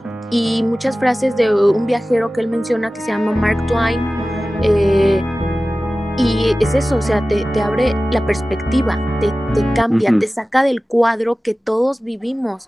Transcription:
<<
  \new Staff \with { instrumentName = "Tonewheel organ" } { \time 4/4 \key e \major \tempo 4 = 73 r1 | <e dis' gis'>1 | <d cis' fis'>1 | }
  \new Staff \with { instrumentName = "Cello" } { \time 4/4 \key e \major r2. r8 dis'8 | b4 a8 gis8 b8 fis8 gis8. r16 | r2. r8 cis'8 | }
  \new Staff \with { instrumentName = "Grand piano" } { \clef bass \time 4/4 \key e \major gis,8 dis8 gis8 bis8 dis8 bis8 dis'4 | e8 e8 e8 e8 e8 e8 e8 e8 | d8 a8 d8 a8 d8 a8 d8 a8 | }
  \new Staff \with { instrumentName = "Fingered electric bass" } { \clef bass \time 4/4 \key e \major r1 | e,,4. e,,4 e,,4 a,,8 | d,4. d,4 d,4 b,,8 | }
>>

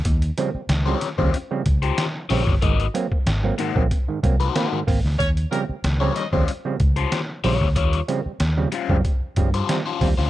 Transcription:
<<
  \new Staff \with { instrumentName = "Horn section" } { \time 4/4 \key ees \mixolydian \tempo 4 = 93 r1 | r1 | <des' des''>16 r16 <bes bes'>16 r8 <des' des''>16 <ees' ees''>16 r2 r16 | r1 | }
  \new Staff \with { instrumentName = "Overdriven electric guitar" } { \time 4/4 \key ees \mixolydian r4 r16 <des' f' g' des''>16 r16 <des' f' g' c''>16 r8. <des' f' g' c''>16 r8 <des' f' g' des''>16 r16 | <bes ees' ges' ees''>16 r4 r16 <bes ees' ges' c''>16 r4 <bes ees' ges' c''>16 <bes ees' ges' c''>16 r8. | r4 r16 <g des' f' des''>16 r16 <g des' f' c''>16 r8. <g des' f' c''>16 r8 <g des' f' des''>16 r16 | <g des' f' des''>16 r4 r16 <g des' f' c''>16 r4 <g des' f' c''>16 r16 <g des' f' c''>16 r16 <g des' f' c''>16 | }
  \new Staff \with { instrumentName = "Clav" } { \clef bass \time 4/4 \key ees \mixolydian r8 <des f g c'>16 <g c'>16 r16 <des f g c'>16 r16 <des f g c'>16 r16 <des f g c'>16 r4 <des f g c'>16 <g c'>16 | <aes, ees>16 r16 <ges bes c'>16 <bes c'>16 r16 <ges bes c'>16 <aes, ees>16 <ges bes c'>16 <bes c'>16 <aes, ees>16 <ges bes c'>16 r16 <bes c'>16 <aes, ees>16 <bes c'>16 r16 | r8 <des f g c'>16 <g c'>16 r16 <des f g c'>16 r16 <des f g c'>16 r16 <des f g c'>16 r4 <des f g c'>16 <g c'>16 | r8 <des f g c'>16 <g c'>16 r16 <des f g c'>16 r16 <des f g c'>16 r8 <des f g c'>16 r16 <g c'>16 r16 <g c'>16 r16 | }
  \new Staff \with { instrumentName = "Fingered electric bass" } { \clef bass \time 4/4 \key ees \mixolydian ees,8 r8 des,8 r16 ees,16 r8 des,8 r8 bes,,16 g,,16 | aes,,8 r8 aes,,8 r16 bes,,16 r8 c,8 r8 aes,,16 d,16 | ees,8 r8 des,8 r16 ees,16 r8 des,8 r8 bes,,16 d,16 | ees,8 r8 ees,8 r16 ges,16 r8 g,8 r8 ees,16 d,16 | }
  \new DrumStaff \with { instrumentName = "Drums" } \drummode { \time 4/4 <hh bd>16 hh16 hh8 <hh sn>8 <hh sn>16 bd16 hh8 <hh bd>16 hh16 <hh sn>8 hho16 <bd sn>16 | <hh bd>16 hh16 hh16 bd16 <hh sn>8 hh16 bd16 <hh bd>8 <hh bd>16 hh16 <hh sn>8 <hho bd>16 sn16 | <hh bd>16 hh16 hh8 <hh sn>8 <hh sn>16 bd16 hh8 <hh bd>16 hh16 <hh sn>8 hho16 <bd sn>16 | <hh bd>16 hh16 hh8 <hh sn>8 hh16 bd16 <hh bd>8 <hh bd>16 hh16 <hh sn>8 <hho bd>16 sn16 | }
>>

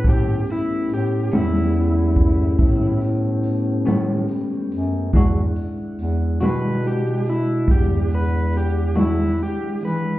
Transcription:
<<
  \new Staff \with { instrumentName = "Electric slide guitar" } { \time 12/8 \key a \major \tempo 4. = 47 g'8 e'8 g'8 e'2 r2 r8 | r4. b'8 g'8 e'8 g'8 b'8 g'8 e'8 g'8 b'8 | }
  \new Staff \with { instrumentName = "Tonewheel organ" } { \time 12/8 \key a \major <a b cis' g'>1. | <gis d' e' fis''>1. | }
  \new Staff \with { instrumentName = "Clean electric guitar" } { \time 12/8 \key a \major r4. <a, g b cis'>8 r2 r8 <a, g b cis'>8 r4 | <e gis d' fis'>8 r4 <e gis d' fis'>8 r2 r8 <e gis d' fis'>8 r4 | }
  \new Staff \with { instrumentName = "Bass clarinet" } { \clef bass \time 12/8 \key a \major a,8 r8 a,8 e,4. a,4. a,8 r8 fis,8 | e,8 r8 e,8 b,4. e,4. e,8 r8 e8 | }
  \new DrumStaff \with { instrumentName = "Drums" } \drummode { \time 12/8 <hh bd>8 hh8 hh8 <hh sn>8 hh8 <hh bd>8 <hh bd>8 hh8 hh8 <hh sn>8 hh8 hh8 | <hh bd>8 hh8 hh8 <hh sn>8 hh8 hh8 <hh bd>8 hh8 hh8 <hh sn>8 hh8 <hh sn>8 | }
>>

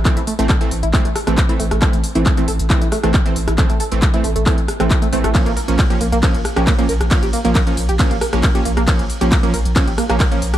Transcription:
<<
  \new Staff \with { instrumentName = "Synth arpeggio sound" } { \time 4/4 \key a \phrygian \tempo 4 = 136 r16 e'16 a16 a16 a'16 r8 e'16 a16 a16 a'16 r8 e'16 a16 a16 | a'16 r8 e'16 a16 a16 a'16 r8 e'16 a16 a16 a'16 r8 e'16 | a16 a16 a'16 r8 e'16 a16 a16 a'16 r8 c'16 a16 a16 a16 a16 | bes16 bes16 bes'16 r8 g'16 bes16 bes16 bes'16 r8 g'16 bes16 bes16 bes'16 r16 |
r16 g'16 bes16 bes16 bes'16 r8 g'16 bes16 bes16 bes'16 r8 g'16 bes16 bes16 | bes'16 r8 g'16 bes16 bes16 bes'16 r8 g'16 bes16 bes16 bes'16 r8 g'16 | }
  \new Staff \with { instrumentName = "Supersaw synth" } { \time 4/4 \key a \phrygian <e a c'>16 r8 <e a c'>16 r16 <e a c'>16 r8 <e a c'>16 r8 <e a c'>16 r16 <e a c'>16 r8 | <e a c'>16 r8 <e a c'>16 r16 <e a c'>16 r8 <e a c'>16 r8 <e a c'>16 r16 <e a c'>16 r8 | <e a c'>16 r8 <e a c'>16 r16 <e a c'>16 r8 <e a c'>16 r8 <e a c'>8. <e a c'>8 | <f bes des'>16 r8 <f bes des'>16 r16 <f bes des'>16 r8 <f bes des'>16 r8 <f bes des'>16 r16 <f bes des'>16 r8 |
<f bes des'>16 r8 <f bes des'>16 r16 <f bes des'>16 r8 <f bes des'>16 r8 <f bes des'>16 r16 <f bes des'>16 r8 | <f bes des'>16 r8 <f bes des'>16 r16 <f bes des'>16 r8 <f bes des'>16 r8 <f bes des'>16 r16 <f bes des'>16 r8 | }
  \new Staff \with { instrumentName = "Sub bass" } { \clef bass \time 4/4 \key a \phrygian r16 a,,16 r16 a,,16 r8 a,,16 a,,16 r16 a,,16 r16 a,,16 r8 a,,16 a,,16 | r16 a,,16 r16 a,,16 r8 a,,16 a,,16 r16 a,,16 r16 a,,16 r8 a,,16 a,,16 | r16 a,,16 r16 a,,16 r8 a,,16 a,,16 r16 a,,16 r16 a,,16 r8 a,,16 a,,16 | r16 bes,,16 r16 bes,,16 r8 bes,,16 bes,,16 r16 bes,,16 r16 bes,,16 r8 bes,,16 bes,,16 |
r16 bes,,16 r16 bes,,16 r8 bes,,16 bes,,16 r16 bes,,16 r16 bes,,16 r8 bes,,16 bes,,16 | r16 bes,,16 r16 bes,,16 r8 bes,,16 bes,,16 r16 bes,,16 r16 bes,,16 r8 bes,,16 bes,,16 | }
  \new DrumStaff \with { instrumentName = "Drums" } \drummode { \time 4/4 <hc hh bd>16 hh16 hho16 hh16 <hc hh bd>16 hh16 hho16 hh16 <hc hho bd>16 hh16 <hho ss>16 <hh ss>16 <hc hh bd>16 hh16 hho16 <hh ss>16 | <hc hh bd>16 hh16 hho16 hh16 <hc hh bd>16 hh16 hho16 hh16 <hc hh bd>16 hh16 <hho ss>16 <hh ss>16 <hc hh bd>16 hh16 hho16 <hh ss>16 | <hc hh bd>16 hh16 hho16 hh16 <hc hh bd>16 hh16 hho16 hh16 <hc hho bd>16 hh16 <hho ss>16 <hh ss>16 <hc hh bd>16 hh16 hho16 <hh ss>16 | <hc hh bd cymr>16 hh16 hho16 hh16 <hc hh bd cymr>16 hh16 hho16 hh16 <hc hh bd cymr>16 hh16 <hho ss>16 <hh ss>16 <hc hh bd cymr>16 hh16 hho16 <hh ss>16 |
<hc hh bd cymr>16 hh16 hho16 hh16 <hc hh bd cymr>16 hh16 hho16 hh16 <hc hho bd cymr>16 hh16 <hho ss>16 <hh ss>16 <hc hh bd cymr>16 hh16 hho16 <hh ss>16 | <hc hh bd cymr>16 hh16 hho16 hh16 <hc hh bd cymr>16 hh16 hho16 hh16 <hc hh bd cymr>16 hh16 <hho ss>16 <hh ss>16 <hc hh bd cymr>16 hh16 hho16 <hh ss>16 | }
>>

